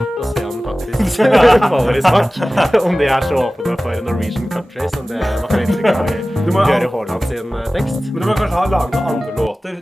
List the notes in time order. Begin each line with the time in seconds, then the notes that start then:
Already playing: A#4
0.08 cajon slap
0.17 G#4
0.23 C2, cajon slap, shaker
0.36 F4, cajon bass, cajon slap, shaker
0.51 cajon slap, shaker
0.65 F1, cajon slap
0.79 cajon slap, shaker
0.93 A#1, cajon bass, shaker
1.07 cajon slap, shaker
1.21 C#3 G#3 C4, cajon slap
1.36 A#1, shaker
1.50 cajon bass, cajon slap, shaker
1.65 cajon slap, shaker
1.78 C2, shaker
1.94 cajon slap, shaker
2.07 A#2, cajon bass, shaker
2.23 cajon slap, shaker
2.35 C#3 G#3 C4, cajon slap
2.51 A#1, cajon slap, shaker
2.64 cajon bass, cajon slap, shaker
2.79 cajon slap, shaker
2.93 C2 C#5, cajon slap
3.08 cajon slap, shaker
3.21 F2 C5, cajon bass, shaker
3.36 cajon slap, shaker
3.41 C5
3.50 cajon slap
3.60 A#4
3.65 F3, cajon slap, shaker
3.78 F2 C5, cajon bass, cajon slap, shaker
3.94 cajon slap, shaker
4.06 F2 D#3 G3 G#3 A#3, cajon slap, shaker
4.22 cajon slap, shaker
4.36 F3, cajon bass, shaker
4.51 F3, shaker
4.64 cajon slap
4.79 F2, cajon slap, shaker
4.93 cajon bass, cajon slap, shaker
5.07 cajon slap, shaker
5.22 C2 D#5, cajon slap
5.37 cajon slap, shaker
5.49 F2 D#3 G3 G#3 A#3 C5, cajon bass, shaker
5.65 shaker
5.69 A#4
5.79 cajon slap
5.89 D#5
5.94 F2, cajon slap, shaker
6.07 A#4, cajon bass, cajon slap, shaker
6.22 cajon slap, shaker
6.36 G#2 D#3 G3 G#3 A#3, cajon slap, shaker
6.51 cajon slap, shaker
6.65 F3, cajon bass, shaker
6.80 cajon slap, shaker
6.93 cajon slap
7.08 F2, shaker
7.21 C2, cajon bass, cajon slap, shaker
7.36 cajon slap, shaker
7.50 G1, cajon slap
7.65 F1, cajon slap, shaker
7.78 A#1 C#3 G#3 A#3 C4 G#4, cajon bass, shaker
7.94 shaker
8.08 cajon slap
8.22 A#2, shaker
8.36 A#1, cajon bass, cajon slap, shaker
8.51 cajon slap, shaker
8.64 A#1, cajon slap, shaker
8.80 cajon slap, shaker
8.92 A#2 C#3 G#3 C4 F5, cajon bass, shaker
9.08 A#2, shaker
9.21 D#5, cajon slap
9.36 C2, cajon slap, shaker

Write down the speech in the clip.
og se om den faktisk faller i smak. Om de er så åpne for Norwegian country som det man får inntrykk av i Bjøre Haaland sin uh, tekst. Men du må kanskje ha lage noen andre låter.